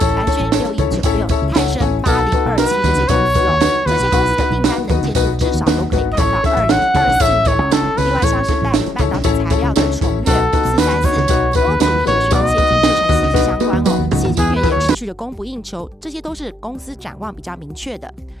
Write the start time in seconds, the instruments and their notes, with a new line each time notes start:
Already playing: trumpet A4
0.00 fingered electric bass A1, upright piano C#4 E4 A4 C#5, kick, closed hi-hat, tambourine, muted conga
0.27 upright piano C#4 E4 A4 C#5, kick, snare, closed hi-hat, tambourine
0.39 fingered electric bass A1, high conga
0.52 upright piano C#4 E4 A4 C#5, snare, closed hi-hat, tambourine
0.65 closed hi-hat, high conga
0.78 fingered electric bass C#2, upright piano C#4 E4 A4 C#5, kick, closed hi-hat, tambourine, low conga
0.91 fingered electric bass B1, snare, low conga
1.03 fingered electric bass A1, upright piano C#4 E4 A4 C#5, kick, closed hi-hat, tambourine
1.29 upright piano C#4 E4 A4 C#5 E5, kick, closed hi-hat, tambourine
1.42 fingered electric bass C#2
1.55 fingered electric bass C#2, upright piano C#4 E4 A4 C#5 F#5, snare, closed hi-hat, tambourine, muted conga, high conga
1.69 high conga
1.80 fingered electric bass A1, upright piano C#4 E4 A4 C#5 G#5, kick, closed hi-hat, tambourine, low conga
2.06 fingered electric bass B1, upright piano B3 D#4 F#4 B4, trumpet A4, kick, closed hi-hat, tambourine
2.20 muted conga
2.32 upright piano B3 D#4 F#4 B4, kick, closed hi-hat, tambourine
2.45 fingered electric bass B1, high conga
2.58 upright piano B3 D#4 F#4 B4, trumpet B4, snare, closed hi-hat, tambourine
2.71 muted conga, high conga
2.84 fingered electric bass D#2, upright piano B3 D#4 F#4 B4, kick, snare, closed hi-hat, tambourine, low conga
2.96 fingered electric bass C#2, snare, low conga
3.08 fingered electric bass B1, upright piano B3 D#4 F#4 B4, trumpet C#5, kick, closed hi-hat, tambourine, muted conga
3.24 muted conga
3.34 upright piano B3 D#4 F#4 B4, kick, closed hi-hat, tambourine
3.48 fingered electric bass D#2
3.61 upright piano B3 D#4 F#4 B4, snare, closed hi-hat, tambourine, muted conga, high conga
3.76 high conga
3.86 fingered electric bass D#2, upright piano B3 D#4 F#4 B4, trumpet B4, open hi-hat, tambourine, low conga
3.99 fingered electric bass B1
4.12 fingered electric bass B1, upright piano B3 D#4 F#4 B4, kick, closed hi-hat, tambourine
4.26 muted conga
4.38 upright piano B3 D#4 F#4 B4, kick, snare, closed hi-hat, tambourine
4.50 fingered electric bass B1, high conga
4.64 upright piano B3 D#4 F#4 B4, snare, closed hi-hat, tambourine, muted conga
4.78 muted conga, high conga
4.89 fingered electric bass D#2, upright piano B3 D#4 F#4 B4, kick, closed hi-hat, tambourine, low conga
5.01 fingered electric bass C#2, snare, low conga
5.15 fingered electric bass B1, upright piano B3 D#4 F#4 B4, kick, closed hi-hat, tambourine, muted conga
5.29 muted conga
5.41 upright piano B3 D#4 F#4 B4, kick, closed hi-hat, tambourine
5.54 fingered electric bass D#2
5.66 fingered electric bass D#2, upright piano B3 D#4 F#4 B4, snare, closed hi-hat, tambourine, muted conga, high conga
5.81 high conga
5.92 fingered electric bass G#1, upright piano B3 D#4 F#4 B4, kick, closed hi-hat, tambourine, low conga
6.12 trumpet D#5
6.17 fingered electric bass A1, upright piano C#4 E4 A4 C#5, trumpet C#5, kick, closed hi-hat, tambourine
6.31 muted conga
6.43 upright piano C#4 E4 A4 C#5, trumpet E5, kick, snare, closed hi-hat, tambourine
6.57 fingered electric bass A1, closed hi-hat, high conga
6.69 upright piano C#4 E4 A4 C#5, trumpet F#5, snare, closed hi-hat, tambourine, muted conga
6.82 closed hi-hat, muted conga, high conga
6.94 fingered electric bass C#2, upright piano C#4 E4 A4 C#5, kick, snare, closed hi-hat, tambourine, low conga
7.07 fingered electric bass B1, snare, low conga
7.20 fingered electric bass A1, upright piano C#4 E4 A4 C#5, trumpet E5, kick, closed hi-hat, tambourine
7.45 upright piano C#4 E4 A4 C#5, trumpet C#5, kick, closed hi-hat, tambourine
7.59 fingered electric bass C#2
7.71 upright piano C#4 E4 A4 C#5, trumpet A4, snare, closed hi-hat, tambourine, muted conga, high conga
7.85 muted conga, high conga
7.97 fingered electric bass C#2, upright piano C#4 E4 A4 C#5, trumpet B4, open hi-hat, tambourine, low conga
8.22 fingered electric bass A1, upright piano C#4 E4 A4 C#5, trumpet C#5, kick, closed hi-hat, tambourine, muted conga
8.48 upright piano C#4 E4 A4 C#5, kick, snare, closed hi-hat, tambourine
8.61 fingered electric bass A1, high conga
8.74 upright piano C#4 E4 A4 C#5, snare, closed hi-hat, tambourine, muted conga
8.86 closed hi-hat, muted conga, high conga
8.98 fingered electric bass C#2, upright piano C#4 E4 A4 C#5, kick, closed hi-hat, tambourine, low conga
9.12 fingered electric bass B1, snare, low conga
9.24 fingered electric bass A1, upright piano C#4 E4 A4 C#5, kick, closed hi-hat, tambourine, muted conga
9.39 muted conga
9.50 upright piano C#4 E4 A4 C#5, kick, closed hi-hat, tambourine
9.63 fingered electric bass C#2
9.76 fingered electric bass C#2, upright piano C#4 E4 A4 C#5, snare, closed hi-hat, tambourine, muted conga, high conga
9.90 muted conga, high conga
10.01 fingered electric bass A1, upright piano C#4 E4 A4 C#5, kick, closed hi-hat, tambourine, low conga
10.26 fingered electric bass B1, upright piano B3 D#4 F#4 B4, trumpet A4, kick, closed hi-hat, tambourine
10.41 muted conga
10.53 upright piano B3 D#4 F#4 B4, kick, closed hi-hat, tambourine
10.65 fingered electric bass B1, closed hi-hat, high conga
10.78 fingered electric bass D#2, upright piano B3 D#4 F#4 B4, trumpet B4, snare, closed hi-hat, tambourine, muted conga
10.91 closed hi-hat, muted conga, high conga
11.03 upright piano B3 D#4 F#4 B4, trumpet C#5, kick, snare, closed hi-hat, tambourine, low conga
11.16 fingered electric bass C#2, snare, low conga
11.28 fingered electric bass B1, upright piano B3 D#4 F#4 B4, kick, closed hi-hat, tambourine
11.44 muted conga
11.53 upright piano B3 D#4 F#4 B4, trumpet B4, kick, closed hi-hat, tambourine
11.68 fingered electric bass D#2
11.80 fingered electric bass D#2, upright piano B3 D#4 F#4 B4, trumpet B4, snare, closed hi-hat, tambourine, muted conga, high conga
11.95 muted conga, high conga
12.05 fingered electric bass A1, upright piano B3 D#4 F#4 B4, trumpet C#5, closed hi-hat, tambourine, low conga
12.31 fingered electric bass B1, upright piano B3 D#4 F#4 B4, trumpet D#5, kick, closed hi-hat, tambourine
12.46 muted conga
12.57 upright piano B3 D#4 F#4 B4, kick, closed hi-hat, tambourine
12.70 fingered electric bass B1, high conga
12.82 upright piano B3 D#4 F#4 B4, snare, closed hi-hat, tambourine
12.96 closed hi-hat, high conga
13.09 fingered electric bass D#2, upright piano B3 D#4 F#4 B4, kick, snare, closed hi-hat, tambourine, low conga
13.21 fingered electric bass C#2, snare, low conga
13.34 fingered electric bass B1, upright piano B3 D#4 F#4 B4, kick, snare, tambourine
13.49 muted conga
13.60 upright piano B3 D#4 F#4 B4, muted fingered electric bass stroke, high tom, tambourine
13.73 fingered electric bass D#2, high tom
13.86 upright piano B3 D#4 F#4 B4, mid tom, tambourine, high conga
13.98 fingered electric bass D#2, muted conga, high conga
14.11 fingered electric bass C#2, upright piano B3 D#4 F#4 B4, floor tom, tambourine, low conga
14.25 fingered electric bass D#2, floor tom
14.37 fingered electric bass E2, upright piano B3 E4 G#4 B4, trumpet G#4, kick, closed hi-hat, tambourine, muted conga
14.51 muted conga
14.56 trumpet B4
14.63 upright piano B3 E4 G#4 B4, kick, snare, closed hi-hat, tambourine
14.72 trumpet C#5
14.76 fingered electric bass D#2, high conga
14.88 upright piano B3 E4 G#4 B4, trumpet B4, snare, closed hi-hat, tambourine